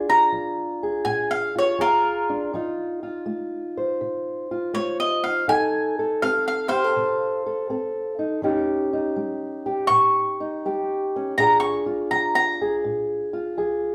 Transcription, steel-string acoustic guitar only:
0.00 0.27 A#2 medium
0.00 2.28 D4 medium
0.00 0.82 G#4 medium
0.10 1.55 F4 medium
0.32 1.01 F3 medium
0.83 1.78 G#4 medium
1.05 1.74 A#2 medium
1.56 2.55 F4 medium
1.78 2.48 F3 medium
1.78 2.50 G#4 medium
2.29 2.51 D4 medium
2.54 3.22 F3 medium
2.54 5.25 D#4 medium
2.54 3.02 F4 medium
3.03 4.50 F4 medium
3.26 3.95 A3 medium
3.77 4.74 C5 medium
4.01 4.70 C3 medium
4.51 5.46 F4 medium
4.73 5.43 A3 medium
4.73 5.46 C5 medium
5.25 5.49 D#4 medium
5.48 6.17 F3 medium
5.48 8.18 D#4 medium
5.48 5.98 A4 medium
5.99 6.70 A4 medium
6.23 6.91 C4 medium
6.71 6.84 G4 medium
6.84 7.45 A4 medium
6.96 7.65 C3 medium
7.46 7.69 A4 medium
7.70 8.38 C4 medium
7.70 8.40 A4 medium
8.19 8.40 D#4 medium
8.42 9.11 D#3 medium
8.42 11.13 C#4 medium
8.42 8.92 D#4 medium
8.42 9.65 G4 medium
8.93 10.39 D#4 medium
9.16 9.85 G3 medium
9.66 10.63 G4 medium
9.89 10.58 A#2 medium
10.40 11.34 D#4 medium
10.65 11.33 G3 medium
10.65 11.38 G4 medium
11.16 11.35 C#4 medium
11.38 12.06 A#2 medium
11.38 13.94 D4 medium
11.38 11.86 F4 medium
11.38 12.61 G#4 medium
11.86 13.33 F4 medium
12.12 12.79 F3 medium
12.61 13.58 G#4 medium
12.84 13.52 A#2 medium
13.33 13.94 F4 medium
13.57 13.94 F3 medium
13.57 13.94 G#4 medium

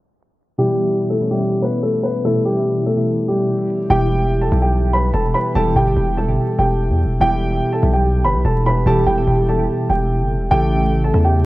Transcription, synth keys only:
0.58 1.04 B2 medium
0.58 1.04 E3 medium
0.58 1.04 G3 medium
0.58 1.05 E4 loud
1.20 1.28 B2 medium
1.20 1.28 E3 medium
1.20 1.29 G3 medium
1.20 1.29 C#4 medium
1.31 1.54 B2 medium
1.31 1.54 E3 medium
1.31 1.54 G3 medium
1.31 1.54 E4 medium
1.61 2.07 B2 medium
1.61 2.07 E3 medium
1.61 2.08 G3 medium
1.61 2.08 A3 medium
2.24 2.47 B2 medium
2.24 2.47 E3 medium
2.24 2.47 G3 medium
2.24 2.48 E4 loud
2.55 2.85 B2 medium
2.55 2.86 E3 medium
2.55 2.86 G3 medium
2.55 2.86 E4 medium
2.96 3.57 B2 medium
2.96 3.57 E3 medium
2.96 3.57 G3 medium
2.96 3.58 E4 medium
3.89 4.35 B2 loud
3.89 4.35 E3 medium
3.89 4.35 G3 loud
3.89 4.35 E4 medium
3.89 4.36 G4 loud
4.51 5.12 B2 medium
4.51 5.12 E3 medium
4.51 5.12 G3 medium
4.51 5.13 E4 medium
4.51 5.13 G4 medium
5.34 5.49 B2 medium
5.34 5.49 E3 medium
5.34 5.50 G3 medium
5.34 5.50 E4 medium
5.34 5.50 G4 medium
5.55 5.78 B2 loud
5.55 5.78 E3 medium
5.55 5.78 G3 medium
5.55 5.78 E4 medium
5.55 5.78 G4 loud
5.86 6.09 B2 medium
5.86 6.09 E3 medium
5.86 6.09 G3 medium
5.86 6.09 E4 medium
5.86 6.10 G4 medium
6.16 6.24 B2 medium
6.16 6.25 E3 medium
6.16 6.25 G3 medium
6.16 6.25 E4 medium
6.16 6.25 A4 medium
6.27 6.88 B2 medium
6.27 6.88 E3 medium
6.27 6.88 G3 medium
6.27 6.88 E4 medium
6.27 6.89 G4 medium
7.20 7.66 B2 loud
7.20 7.66 E3 medium
7.20 7.66 G3 medium
7.20 7.66 E4 medium
7.20 7.67 G4 loud
7.82 8.43 B2 medium
7.82 8.43 E3 medium
7.82 8.43 G3 medium
7.82 8.44 E4 medium
7.82 8.44 G4 medium
8.65 8.80 B2 medium
8.65 8.81 E3 medium
8.65 8.81 G3 medium
8.65 8.81 E4 medium
8.65 8.81 G4 medium
8.86 9.09 B2 loud
8.86 9.09 E3 medium
8.86 9.09 G3 medium
8.86 9.09 E4 medium
8.86 9.09 G4 loud
9.16 9.39 B2 medium
9.16 9.40 E3 medium
9.16 9.40 G3 medium
9.16 9.40 E4 medium
9.16 9.40 A4 medium
9.48 9.56 B2 medium
9.48 9.56 E3 medium
9.48 9.56 G3 medium
9.48 9.56 E4 medium
9.48 9.56 G4 medium
9.58 10.19 B2 medium
9.58 10.19 E3 medium
9.58 10.19 G3 medium
9.58 10.19 E4 medium
9.58 10.19 G4 medium
10.51 10.97 C#3 loud
10.51 10.97 E3 loud
10.51 10.97 A3 medium
10.51 10.97 E4 medium
10.51 10.98 A4 loud
11.13 11.45 C#3 medium
11.13 11.45 E3 medium
11.13 11.45 A3 medium
11.13 11.45 E4 medium
11.13 11.45 A4 medium

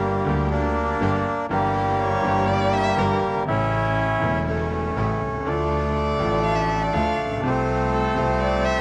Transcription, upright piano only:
0.00 0.23 G1 loud
0.00 0.23 G2 medium
0.00 0.22 D3 medium
0.00 0.22 G3 medium
0.00 0.23 A#3 medium
0.00 0.24 G4 medium
0.25 0.97 D2 medium
0.25 0.97 D3 medium
0.25 0.96 G3 medium
0.25 0.97 A#3 medium
0.29 0.98 G4 medium
1.01 1.22 G1 loud
1.01 1.22 G2 loud
1.01 1.21 D3 medium
1.01 1.22 G3 medium
1.01 1.22 A#3 medium
1.01 1.22 G4 medium
1.49 2.20 G1 medium
1.49 2.20 G2 medium
1.49 2.20 E3 medium
1.49 2.20 G3 medium
1.49 2.21 A#3 medium
1.49 2.21 G4 medium
2.22 2.94 G1 loud
2.22 2.94 G2 medium
2.22 2.93 E3 medium
2.22 2.93 G3 medium
2.22 2.95 A#3 medium
2.22 2.95 G4 medium
2.96 3.18 G1 medium
2.96 3.18 G2 medium
2.96 3.18 E3 medium
2.96 3.18 G3 medium
2.96 3.18 A#3 medium
2.96 3.18 G4 medium
3.29 3.35 F#1 medium
3.35 3.41 G1 medium
3.40 3.47 G#1 medium
3.45 4.18 A1 medium
3.45 4.18 A2 medium
3.45 4.17 C#3 medium
3.45 4.18 E3 medium
3.45 4.18 A3 medium
3.50 4.19 E4 medium
4.19 4.93 E1 medium
4.19 4.93 E2 medium
4.19 4.92 C#3 medium
4.19 4.92 E3 medium
4.19 4.93 A3 medium
4.24 4.94 E4 medium
4.96 5.17 A1 medium
4.96 5.18 A2 medium
4.96 5.17 C#3 medium
4.96 5.18 E3 medium
4.96 5.17 A3 medium
4.96 5.18 E4 medium
5.27 5.34 B1 soft
5.33 5.40 C2 medium
5.40 5.46 C#2 medium
5.45 6.17 D2 medium
5.45 6.15 D3 medium
5.45 6.16 F3 medium
5.45 6.17 A3 medium
5.45 6.18 F4 medium
6.17 6.90 A1 medium
6.17 6.91 A2 medium
6.17 6.89 D3 medium
6.17 6.90 F3 medium
6.17 6.91 A3 medium
6.21 6.91 F4 medium
6.93 7.15 D2 medium
6.93 7.15 D3 medium
6.93 7.15 F3 medium
6.93 7.15 A3 medium
6.93 7.15 F4 medium
7.25 7.31 A1 soft
7.31 7.38 A#1 medium
7.37 7.43 B1 medium
7.42 8.13 C2 medium
7.42 8.13 C3 medium
7.42 8.13 F3 medium
7.42 8.13 A3 medium
7.42 8.14 F4 medium
8.15 8.80 C2 medium
8.15 8.16 C3 medium
8.15 8.80 C3 loud
8.15 8.80 F3 medium
8.15 8.80 A3 medium
8.19 8.80 F4 medium

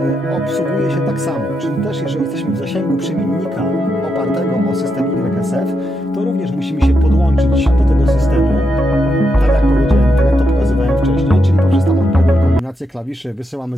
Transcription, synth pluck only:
0.09 0.16 C#4 medium
0.23 0.35 E4 medium
0.37 0.44 G#3 medium
0.65 0.78 C#5 medium
0.79 0.86 C#4 medium
0.93 1.05 E4 medium
1.07 1.14 G#3 medium
1.35 1.49 C#5 medium
1.49 1.56 C#4 medium
1.63 1.75 E4 medium
1.77 1.84 G#3 medium
2.05 2.19 C#5 medium
2.19 2.26 C#4 medium
2.33 2.45 E4 medium
2.47 2.54 G#3 medium
2.75 2.89 C#5 medium
2.89 2.96 C#4 medium
3.03 3.15 E4 medium
3.17 3.24 G#3 medium
3.45 3.59 C#5 medium
3.59 3.66 C#4 medium
3.73 3.85 E4 medium
3.87 3.94 G#3 medium
4.15 4.29 C#5 medium
4.29 4.36 C#4 medium
4.44 4.55 E4 medium
4.57 4.64 G#3 medium
4.86 4.99 C#5 medium
5.00 5.06 C#4 medium
5.14 5.25 E4 medium
5.28 5.34 G#3 medium
5.56 5.69 C#5 medium
6.82 6.89 C#4 medium
6.96 7.07 E4 medium
7.10 7.17 G#3 medium
7.38 7.51 C#5 medium
7.52 7.59 C#4 medium
7.66 7.77 E4 medium
7.80 7.87 G#3 medium
8.08 8.21 C#5 medium
8.22 8.29 C#4 medium
8.36 8.48 E4 medium
8.50 8.57 G#3 medium
8.78 8.92 C#5 medium
8.92 8.99 C#4 medium
9.07 9.18 E4 medium
9.20 9.27 G#3 medium
9.48 9.62 C#5 medium
9.62 9.69 C#4 medium
9.77 9.88 E4 medium
9.91 9.97 G#3 medium
10.18 10.32 C#5 medium
10.32 10.39 C#4 medium
10.47 10.58 E4 medium
10.60 10.67 G#3 medium
10.88 11.02 C#5 medium
11.02 11.09 C#4 medium
11.16 11.28 E4 medium
11.30 11.37 G#3 medium
11.58 11.72 C#5 medium
11.73 11.79 C#4 medium
11.87 11.98 E4 medium
12.01 12.07 G#3 medium
12.29 12.42 C#5 medium
12.43 12.49 C#4 medium

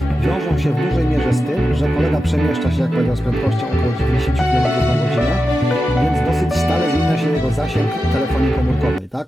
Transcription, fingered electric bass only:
0.10 0.31 D2 loud
0.51 0.61 D2 medium
0.64 0.85 D3 medium
0.91 1.23 B1 loud
1.31 1.41 B2 medium
1.58 1.68 B1 medium
1.71 1.92 D2 medium
1.98 2.19 D#2 medium
2.24 2.46 E2 loud
2.65 2.75 E2 medium
2.78 3.07 E3 medium
3.06 3.38 A1 medium
3.46 3.57 A2 medium
3.73 3.83 E2 medium
3.99 4.14 C#2 medium
4.14 4.24 C2 medium
4.27 4.37 C#2 medium
4.40 4.61 D2 loud
4.80 4.91 D2 medium
4.93 5.15 D3 medium
5.21 5.53 B1 medium
5.62 5.72 B2 medium
5.88 5.98 B1 medium
6.02 6.23 D2 loud
6.28 6.49 D#2 medium
6.55 6.76 E2 medium
6.95 7.05 E2 medium
7.09 7.38 E3 loud
7.36 7.68 A1 medium
7.75 7.86 A2 loud
8.03 8.13 E2 medium
8.30 8.43 C#2 medium
8.43 8.53 C2 medium
8.56 8.67 C#2 medium
8.70 8.91 D2 loud

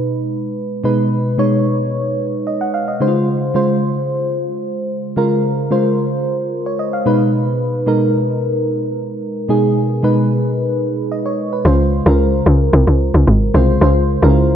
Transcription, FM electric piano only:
0.00 0.84 B2 medium
0.00 0.84 G#3 medium
0.00 0.85 D#4 medium
0.00 0.85 B4 loud
0.84 1.28 B2 medium
0.84 1.28 G#3 medium
0.84 1.28 D#4 medium
0.84 1.28 B4 loud
1.38 2.25 B2 medium
1.38 2.25 G#3 medium
1.38 2.25 D#4 medium
1.38 2.25 C#5 loud
2.47 2.60 D#5 medium
2.61 2.73 F#5 medium
2.74 2.87 F5 medium
2.88 3.13 D#5 medium
3.00 3.44 C#3 medium
3.00 3.44 G#3 medium
3.00 3.07 D#4 medium
3.00 3.45 C5 medium
3.08 3.48 F4 medium
3.54 4.41 C#3 medium
3.54 4.41 G#3 medium
3.54 4.42 F4 medium
3.54 4.42 C5 medium
5.16 5.60 C#3 medium
5.16 5.60 G#3 medium
5.16 5.61 F4 medium
5.16 5.61 A#4 loud
5.70 6.57 C#3 medium
5.70 6.57 G#3 medium
5.70 6.58 F4 medium
5.70 6.52 C5 medium
6.66 6.78 C#5 medium
6.79 6.92 D#5 medium
6.93 7.19 F5 medium
7.05 7.71 B2 medium
7.05 7.71 G#3 medium
7.05 7.71 D#4 medium
7.05 7.72 B4 loud
7.86 8.73 B2 medium
7.86 8.74 G#3 medium
7.86 8.74 D#4 medium
7.86 8.74 A#4 medium
9.49 9.92 B2 medium
9.49 9.93 G#3 medium
9.49 9.93 D#4 medium
9.49 9.93 G#4 medium
10.03 10.90 B2 medium
10.03 10.90 G#3 medium
10.03 10.90 D#4 medium
10.03 10.90 B4 loud
11.12 11.25 D#5 medium
11.26 11.51 C#5 medium
11.53 11.78 B4 medium
11.65 11.98 C#3 medium
11.65 11.98 G#3 medium
11.65 11.98 F4 medium
11.65 11.99 C5 loud
12.06 12.92 C#3 medium
12.06 12.93 G#3 medium
12.06 12.93 F4 medium
12.06 12.93 A#4 medium
13.54 13.76 C#3 medium
13.54 13.76 G#3 medium
13.54 13.77 F4 medium
13.54 13.77 C5 loud
13.81 14.14 C#3 medium
13.81 14.14 G#3 medium
13.81 14.14 F4 medium
13.81 14.15 C5 loud
14.22 14.55 C#3 medium
14.22 14.55 G#3 medium
14.22 14.29 E4 medium
14.22 14.55 A#4 loud
14.30 14.55 F4 medium

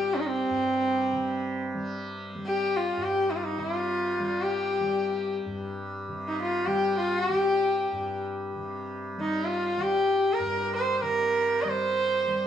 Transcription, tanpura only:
0.00 0.49 G2 soft
0.00 1.12 C3 soft
0.00 1.74 G3 soft
0.50 2.96 G2 soft
1.12 3.57 C3 medium
1.74 2.35 G3 medium
2.35 4.20 G3 soft
2.97 5.45 G2 soft
3.57 6.08 C3 soft
4.20 4.80 G3 soft
4.80 6.67 G3 soft
5.46 7.92 G2 medium
6.08 8.55 C3 medium
6.67 7.29 G3 medium
7.29 9.18 G3 soft
7.92 10.39 G2 medium
8.55 11.01 C3 soft
9.18 9.77 G3 medium
9.77 11.65 G3 medium
10.39 12.46 G2 medium
11.01 12.46 C3 medium
11.65 12.27 G3 medium
12.27 12.46 G3 medium

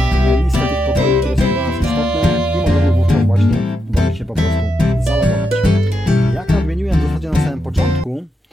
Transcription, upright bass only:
0.11 0.52 C2 medium
0.53 0.95 D2 loud
0.95 1.37 C2 medium
1.38 1.79 E2 medium
1.80 2.22 D2 medium
2.23 2.64 E2 loud
2.66 3.07 F2 medium
3.08 3.50 G2 medium
3.51 3.92 A2 medium
3.93 4.18 F2 medium
4.21 muted upright bass stroke soft
4.35 4.77 E2 medium
4.79 5.20 B1 medium
5.22 5.63 A1 medium
5.63 6.05 G1 loud
6.06 6.31 B1 medium
6.32 muted upright bass stroke soft
6.48 6.90 C#2 medium
6.91 7.32 D2 medium
7.33 7.75 E2 medium
7.76 8.04 F2 medium

